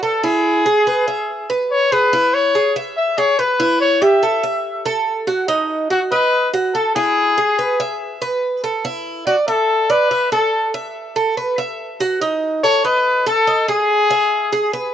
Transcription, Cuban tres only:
0, 0, Header, 1, 2, 480
1, 0, Start_track
1, 0, Tempo, 420463
1, 508, Time_signature, 4, 2, 24, 8
1, 17044, End_track
2, 0, Start_track
2, 0, Title_t, "Cuban tres"
2, 0, Program_c, 0, 25
2, 30, Note_on_c, 0, 69, 62
2, 262, Note_off_c, 0, 69, 0
2, 269, Note_on_c, 0, 64, 80
2, 734, Note_off_c, 0, 64, 0
2, 751, Note_on_c, 0, 68, 76
2, 982, Note_off_c, 0, 68, 0
2, 991, Note_on_c, 0, 71, 58
2, 1222, Note_off_c, 0, 71, 0
2, 1229, Note_on_c, 0, 76, 64
2, 1693, Note_off_c, 0, 76, 0
2, 1710, Note_on_c, 0, 71, 66
2, 2174, Note_off_c, 0, 71, 0
2, 2194, Note_on_c, 0, 68, 70
2, 2423, Note_off_c, 0, 68, 0
2, 2431, Note_on_c, 0, 64, 73
2, 2894, Note_off_c, 0, 64, 0
2, 2912, Note_on_c, 0, 68, 63
2, 3141, Note_off_c, 0, 68, 0
2, 3151, Note_on_c, 0, 76, 68
2, 3613, Note_off_c, 0, 76, 0
2, 3629, Note_on_c, 0, 68, 70
2, 3860, Note_off_c, 0, 68, 0
2, 3869, Note_on_c, 0, 71, 60
2, 4100, Note_off_c, 0, 71, 0
2, 4106, Note_on_c, 0, 64, 86
2, 4570, Note_off_c, 0, 64, 0
2, 4586, Note_on_c, 0, 67, 69
2, 4818, Note_off_c, 0, 67, 0
2, 4825, Note_on_c, 0, 69, 62
2, 5057, Note_off_c, 0, 69, 0
2, 5063, Note_on_c, 0, 76, 67
2, 5528, Note_off_c, 0, 76, 0
2, 5543, Note_on_c, 0, 69, 75
2, 6008, Note_off_c, 0, 69, 0
2, 6020, Note_on_c, 0, 66, 71
2, 6254, Note_off_c, 0, 66, 0
2, 6259, Note_on_c, 0, 63, 80
2, 6726, Note_off_c, 0, 63, 0
2, 6740, Note_on_c, 0, 66, 60
2, 6973, Note_off_c, 0, 66, 0
2, 6982, Note_on_c, 0, 75, 70
2, 7447, Note_off_c, 0, 75, 0
2, 7461, Note_on_c, 0, 66, 72
2, 7694, Note_off_c, 0, 66, 0
2, 7703, Note_on_c, 0, 69, 60
2, 7935, Note_off_c, 0, 69, 0
2, 7944, Note_on_c, 0, 64, 80
2, 8408, Note_off_c, 0, 64, 0
2, 8421, Note_on_c, 0, 68, 69
2, 8654, Note_off_c, 0, 68, 0
2, 8661, Note_on_c, 0, 71, 64
2, 8893, Note_off_c, 0, 71, 0
2, 8902, Note_on_c, 0, 76, 70
2, 9367, Note_off_c, 0, 76, 0
2, 9380, Note_on_c, 0, 71, 73
2, 9846, Note_off_c, 0, 71, 0
2, 9860, Note_on_c, 0, 69, 64
2, 10093, Note_off_c, 0, 69, 0
2, 10099, Note_on_c, 0, 64, 78
2, 10565, Note_off_c, 0, 64, 0
2, 10579, Note_on_c, 0, 74, 69
2, 10812, Note_off_c, 0, 74, 0
2, 10820, Note_on_c, 0, 76, 75
2, 11285, Note_off_c, 0, 76, 0
2, 11298, Note_on_c, 0, 74, 72
2, 11532, Note_off_c, 0, 74, 0
2, 11541, Note_on_c, 0, 76, 55
2, 11773, Note_off_c, 0, 76, 0
2, 11781, Note_on_c, 0, 69, 77
2, 12246, Note_off_c, 0, 69, 0
2, 12262, Note_on_c, 0, 76, 73
2, 12727, Note_off_c, 0, 76, 0
2, 12741, Note_on_c, 0, 69, 70
2, 12973, Note_off_c, 0, 69, 0
2, 12984, Note_on_c, 0, 71, 63
2, 13215, Note_off_c, 0, 71, 0
2, 13221, Note_on_c, 0, 76, 65
2, 13686, Note_off_c, 0, 76, 0
2, 13704, Note_on_c, 0, 66, 75
2, 13935, Note_off_c, 0, 66, 0
2, 13944, Note_on_c, 0, 63, 79
2, 14408, Note_off_c, 0, 63, 0
2, 14428, Note_on_c, 0, 69, 62
2, 14658, Note_off_c, 0, 69, 0
2, 14663, Note_on_c, 0, 75, 69
2, 15128, Note_off_c, 0, 75, 0
2, 15143, Note_on_c, 0, 69, 77
2, 15375, Note_off_c, 0, 69, 0
2, 15381, Note_on_c, 0, 75, 61
2, 15615, Note_off_c, 0, 75, 0
2, 15621, Note_on_c, 0, 68, 77
2, 16088, Note_off_c, 0, 68, 0
2, 16102, Note_on_c, 0, 76, 72
2, 16569, Note_off_c, 0, 76, 0
2, 16581, Note_on_c, 0, 68, 72
2, 16815, Note_off_c, 0, 68, 0
2, 16820, Note_on_c, 0, 71, 63
2, 17044, Note_off_c, 0, 71, 0
2, 17044, End_track
0, 0, End_of_file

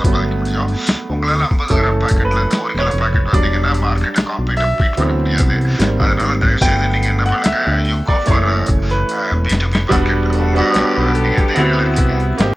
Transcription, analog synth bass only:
0, 0, Header, 1, 2, 480
1, 0, Start_track
1, 0, Tempo, 821918
1, 25, Time_signature, 4, 2, 24, 8
1, 7321, End_track
2, 0, Start_track
2, 0, Title_t, "Analog synth bass"
2, 0, Program_c, 0, 38
2, 30, Note_on_c, 0, 31, 97
2, 444, Note_off_c, 0, 31, 0
2, 513, Note_on_c, 0, 38, 41
2, 563, Note_off_c, 0, 38, 0
2, 642, Note_on_c, 0, 38, 90
2, 847, Note_off_c, 0, 38, 0
2, 1001, Note_on_c, 0, 30, 109
2, 1202, Note_off_c, 0, 30, 0
2, 1239, Note_on_c, 0, 30, 90
2, 1441, Note_off_c, 0, 30, 0
2, 1603, Note_on_c, 0, 28, 81
2, 1694, Note_off_c, 0, 28, 0
2, 1715, Note_on_c, 0, 29, 76
2, 1918, Note_off_c, 0, 29, 0
2, 1948, Note_on_c, 0, 28, 104
2, 2363, Note_off_c, 0, 28, 0
2, 2434, Note_on_c, 0, 35, 47
2, 2484, Note_off_c, 0, 35, 0
2, 2561, Note_on_c, 0, 35, 80
2, 2767, Note_off_c, 0, 35, 0
2, 2909, Note_on_c, 0, 38, 106
2, 3159, Note_on_c, 0, 36, 89
2, 3167, Note_off_c, 0, 38, 0
2, 3361, Note_off_c, 0, 36, 0
2, 3386, Note_on_c, 0, 32, 109
2, 3499, Note_off_c, 0, 32, 0
2, 3512, Note_on_c, 0, 32, 75
2, 3609, Note_off_c, 0, 32, 0
2, 3625, Note_on_c, 0, 32, 85
2, 3833, Note_off_c, 0, 32, 0
2, 3867, Note_on_c, 0, 31, 88
2, 4283, Note_off_c, 0, 31, 0
2, 4352, Note_on_c, 0, 38, 47
2, 4403, Note_off_c, 0, 38, 0
2, 4479, Note_on_c, 0, 38, 97
2, 4686, Note_off_c, 0, 38, 0
2, 4842, Note_on_c, 0, 30, 94
2, 5043, Note_off_c, 0, 30, 0
2, 5079, Note_on_c, 0, 30, 85
2, 5281, Note_off_c, 0, 30, 0
2, 5441, Note_on_c, 0, 28, 81
2, 5533, Note_off_c, 0, 28, 0
2, 5552, Note_on_c, 0, 29, 69
2, 5757, Note_off_c, 0, 29, 0
2, 5790, Note_on_c, 0, 28, 103
2, 6204, Note_off_c, 0, 28, 0
2, 6280, Note_on_c, 0, 35, 43
2, 6328, Note_off_c, 0, 35, 0
2, 6410, Note_on_c, 0, 35, 81
2, 6612, Note_off_c, 0, 35, 0
2, 6759, Note_on_c, 0, 38, 100
2, 7004, Note_on_c, 0, 36, 94
2, 7012, Note_off_c, 0, 38, 0
2, 7204, Note_off_c, 0, 36, 0
2, 7239, Note_on_c, 0, 32, 119
2, 7321, Note_off_c, 0, 32, 0
2, 7321, End_track
0, 0, End_of_file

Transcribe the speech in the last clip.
சம்பாதிக்க முடியும். உங்களால ஐம்பது கிராம் பாக்கெட்ல இருந்து ஒரு கிலோ பாக்கெட் வந்தீங்கன்னா மார்க்கெட்டை காம்பீட்டை பீட் பண்ண முடியாது. அதனால தயவுசெய்து நீங்க என்ன பண்ணுங்க you go for B to B market உங்க நீங்க எந்த ஏரியால இருக்கீங்க?